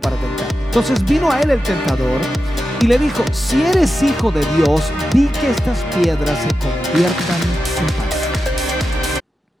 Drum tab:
HH |----------------|----------------|----------------|----------------|
SD |----------------|----------------|----------------|------------oooo|
BD |o---o---o---o---|o---o---o---o---|o---o---o---o---|o---o---o-------|

HH |xxoxxxoxxxoxxxox|
SD |o---o---o---o---|
BD |o---o---o---o---|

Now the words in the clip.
para tentarle. Entonces vino a él el tentador y le dijo, si eres hijo de Dios, di que estas piedras se conviertan en pan.